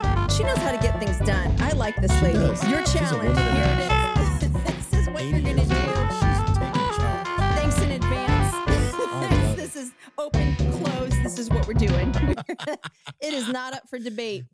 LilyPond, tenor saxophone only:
\new Staff \with { instrumentName = "Tenor saxophone" } { \time 4/4 \key g \major \tempo 4 = 116 g'16 f'16 d'16 a4. r4. r16 | fis'8 d'8 fis'8 d'8. d'16 fis'4 a'8~ | a'8 r2 r8 \tuplet 3/2 { fis'8 gis'8 a'8 } | \tuplet 3/2 { g'8 a'8 g'8 b'8 gis'8 g'8 f'8 g'8 d'8~ } d'16 r16 f'16 g'16 |
a'16 g'16 f'16 d'16 b16 f'4 r4. r16 | r1 | }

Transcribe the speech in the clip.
She knows how to get things done. I like this She lady. does. Your challenge. Here it is. this is what you're going to do. and she's taking charge. Thanks in advance. I this, love this it. is open, close. This is what we're doing. it is not up for debate.